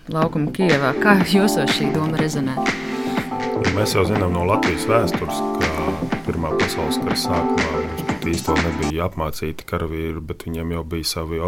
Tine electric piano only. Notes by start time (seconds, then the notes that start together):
0.21 C4 D4 E4 A4
0.60 C4 D4 E4 A4
0.95 A3 D4 F4 G4
1.34 A3 D4 F4 G4
1.83 A3 D4 F4 G4
2.18 A3 C4 F4 G4
2.57 A3 C4 F4 G4
2.92 B3 C4 G4 A4
3.31 B3 C4 G4 A4
3.80 B3 C4 G4 A4
4.15 C4 D4 E4 A4
4.54 C4 D4 E4 A4
4.89 A3 D4 F4 G4
5.27 A3 D4 F4 G4
5.77 A3 D4 F4 G4
6.12 A3 C4 F4 G4
6.50 A3 C4 F4 G4
6.86 B3 C4 G4 A4
7.24 B3 C4 G4 A4
7.73 B3 C4 G4 A4
8.08 C4 D4 E4 A4
8.47 C4 D4 E4 A4
8.82 A3 D4 F4 G4